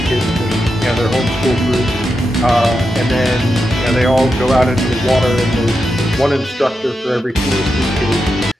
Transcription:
<<
  \new Staff \with { instrumentName = "Lead electric guitar" } { \time 4/4 \key a \major \tempo 4 = 197 <a' a''>2 <a' a''>4 <fis' fis''>8 <e' e''>8~ | <e' e''>2~ <e' e''>8 r4. | <e' e''>2 <cis' cis''>8 <b b'>8 <cis' cis''>4 | <e' e''>4 r2 r8 <cis' cis''>8~ |
<cis' cis''>8 <e' e''>4. <cis' cis''>4 <b b'>4 | <cis' cis''>4 <b b'>8 <a a'>2 r8 | \key g \lydian r8 <b b'>4 <g' g''>4 <fis' fis''>4 <e' e''>8 | }
  \new Staff \with { instrumentName = "Distorted electric guitar" } { \clef bass \time 4/4 \key a \major r1 | r1 | r1 | r1 |
r1 | r1 | \key g \lydian <g, d g>2.~ <g, d g>8 <g, d g>8 | }
  \new Staff \with { instrumentName = "Distorted electric guitar" } { \clef bass \time 4/4 \key a \major <a, e a>8 <a, e>8 <a, e>8 <a, e>8 <a, e>8 <a, e a>8 <a, e>8 <a, e>8 | <e, b, e>8 <e, b,>8 <e, b,>8 <e, b,>8 <e, b, e>8 <e, b,>8 <e, b,>8 <e, b,>8 | <a, e a>8 <a, e>8 <a, e>8 <a, e>8 <a, e>8 <a, e a>8 <a, e>8 <a, e>8 | <e, b, e>8 <e, b,>8 <e, b,>8 <e, b,>8 <e, b, e>8 <e, b,>8 <e, b,>8 <e, b,>8 |
<a, e a>8 <a, e>8 <a, e>8 <a, e>8 <a, e>8 <a, e a>8 <a, e>8 <a, e>8 | r1 | \key g \lydian <g, d g>8 <g, d g>8 <g, d g>8 <g, d g>8 <g, d g>8 <g, d g>8 <g, d g>8 <g, d g>8 | }
  \new Staff \with { instrumentName = "Overdriven electric guitar" } { \clef bass \time 4/4 \key a \major <a, e a>8 <a, e>8 <a, e>8 <a, e>8 <a, e>8 <a, e a>8 <a, e>8 <a, e>8 | <e, b, e>8 <e, b,>8 <e, b,>8 <e, b,>8 <e, b, e>8 <e, b,>8 <e, b,>8 <e, b,>8 | <a, e a>8 <a, e>8 <a, e>8 <a, e>8 <a, e>8 <a, e a>8 <a, e>8 <a, e>8 | <e, b, e>8 <e, b,>8 <e, b,>8 <e, b,>8 <e, b, e>8 <e, b,>8 <e, b,>8 <e, b,>8 |
<a, e a>8 <a, e>8 <a, e>8 <a, e>8 <a, e>8 <a, e a>8 <a, e>8 <a, e>8 | r1 | \key g \lydian <g, d g>8 <g, d g>8 <g, d g>8 <g, d g>8 <g, d g>8 <g, d g>8 <g, d g>8 <g, d g>8 | }
  \new Staff \with { instrumentName = "Picked electric bass" } { \clef bass \time 4/4 \key a \major a,,8 a,,8 a,,8 a,,8 a,8 a,,8 a,,8 a,,8 | gis,,8 gis,,8 gis,,8 gis,,8 gis,8 gis,,8 gis,,8 b,,8 | a,,8 a,,8 a,,8 a,,8 a,8 a,,8 a,,8 a,,8 | gis,,8 gis,,8 gis,,8 gis,,8 gis,8 gis,,8 gis,,8 gis,,8 |
a,,8 a,,8 a,,8 a,,8 a,8 a,,8 a,,8 a,,8 | r1 | \key g \lydian g,,8 g,,8 d,8 g,,8 g,,8 g,,8 g,,8 gis,,8 | }
  \new DrumStaff \with { instrumentName = "Drums" } \drummode { \time 4/4 <hho bd>8 sn16 bd16 <hho bd>8 sn8 <hho bd>8 sn16 bd16 <hho bd>8 sn8 | <hho bd>8 sn16 bd16 <hho bd>8 sn8 <hho bd>8 sn16 bd16 <hho bd>8 sn8 | <hho bd>8 sn16 bd16 <hho bd>8 sn8 <hho bd>8 sn16 bd16 <hho bd>8 sn8 | <hho bd>8 sn16 bd16 <hho bd>8 sn8 <hho bd>8 sn16 bd16 <hho bd>8 sn8 |
<hho bd>8 sn16 bd16 <hho bd>8 sn8 <hho bd>8 sn16 bd16 <hho bd>8 sn8 | <cymc bd>4 r4 r4 r4 | <cymc bd>8 sn8 <bd cymr>8 sn8 <bd cymr>8 sn8 <bd cymr>8 sn8 | }
>>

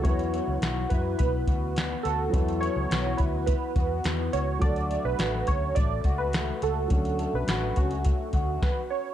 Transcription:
<<
  \new Staff \with { instrumentName = "Synth keys" } { \time 4/4 \key d \lydian \tempo 4 = 105 cis''4 r8 b'8 b'4. a'8~ | a'8 cis''4 b'8 b'4. cis''8 | d''8. b'8. cis''8 d''8. b'8. a'8~ | a'8. b'8. fis'4. b'8 cis''8 | }
  \new Staff \with { instrumentName = "Clean electric guitar" } { \time 4/4 \key d \lydian <e fis'>8 b8 fis'8 e'8 b8 fis'8 b8 fis'8 | <e fis'>8 b8 fis'8 e'8 b8 fis'8 b8 fis'8 | fis'8 a8 fis'4 a8 fis'8 a8 fis'8 | fis'8 a8 fis'8 cis'8 a8 fis'8 r4 | }
  \new Staff \with { instrumentName = "Upright piano" } { \time 4/4 \key d \lydian <fis b e' b'>1 | <fis b e' a'>1 | <fis a d' a'>1 | <fis cis' d' a'>2. r4 | }
  \new Staff \with { instrumentName = "Fingered electric bass" } { \clef bass \time 4/4 \key d \lydian e,8. cis,16 b,,8 fis,8 b,,8 d,4 d,8 | e,8. cis,16 b,,8 d,8. r16 e,8 e,8 cis,8 | d,8. b,,16 a,,8 d,8 a,,8 cis,4 cis,8 | d,8. b,,16 a,,8 cis,8. r16 d,8 r4 | }
  \new DrumStaff \with { instrumentName = "Drums" } \drummode { \time 4/4 <hh bd>16 hh16 hh8 <hh sn>8 <hh bd>8 <hh bd>8 <hh bd>8 <hh sn>8 hh8 | <hh bd>16 hh16 hh8 <hh sn>8 <hh bd>8 <hh bd>8 <hh bd>8 <hh sn>8 hh8 | <hh bd>16 hh16 hh8 <hh sn>8 <hh bd>8 <hh bd>8 <hh bd>8 <hh sn>8 hh8 | <hh bd>16 hh16 hh8 <hh sn>8 <hh bd>16 hh16 <hh bd>8 <hh bd>8 <bd sn>4 | }
>>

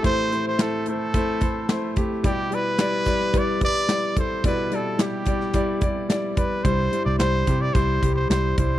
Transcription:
<<
  \new Staff \with { instrumentName = "Trumpet" } { \time 4/4 \key e \phrygian \tempo 4 = 109 c''8. c''16 a'8 a'2 r8 | g'8 b'4. d''8 d''4 c''8 | b'8 a'8 g'2 r8 b'8 | c''8. d''16 c''8. d''16 c''8. c''16 c''8 c''8 | }
  \new Staff \with { instrumentName = "Grand piano" } { \time 4/4 \key e \phrygian <a e' c''>8 <a e' c''>8 <a e' c''>8 <a e' c''>8 <a e' c''>8 <a e' c''>8 <a e' c''>8 <a e' g'>8 | <g e' d''>8 <g e' d''>8 <g e' d''>8 <g e' d''>8 <g e' b'>8 <g e' b'>8 <g e' d''>8 <g e' a'>8 | <g e' d''>8 <g e' d''>8 <g e' g'>8 <g e' d''>8 <g e' d''>8 <g e' d''>8 <g e' d''>8 <g e' d''>8 | <g e' c''>8 <g e' c''>8 <g e' c''>8 <g e' g'>8 <g e' c''>8 <g e' g'>8 <g e' c''>8 <g e' c''>8 | }
  \new Staff \with { instrumentName = "Grand piano" } { \clef bass \time 4/4 \key e \phrygian <a, e>4. r4. c'''4 | b,4. r2 r8 | b,4. r2 r8 | g,4. r2 r8 | }
  \new Staff \with { instrumentName = "Picked electric bass" } { \clef bass \time 4/4 \key e \phrygian r1 | r1 | r1 | c,8 r16 c,16 c,8 c8 c,8 c,8 c,8 c,8 | }
  \new DrumStaff \with { instrumentName = "Drums" } \drummode { \time 4/4 <hh bd>8 hh8 <hc hh sn>8 hh8 <hh bd>8 <hh bd>8 <hc hh sn>8 <hh bd>8 | <hh bd>8 hh8 <hc hh sn>8 <hh bd>16 sn16 <hh bd>8 <hh bd>8 <hc hh sn>8 <hh bd>8 | <hh bd>8 hh8 <hc hh sn>8 <hh bd>16 sn16 <hh bd>8 <hh bd>8 <hc hh sn>8 <hh bd>8 | <hh bd>8 hh8 <hc hh sn>8 <hh bd>8 <hh bd>8 <hh bd>8 <hc hh sn>8 <hh bd>8 | }
>>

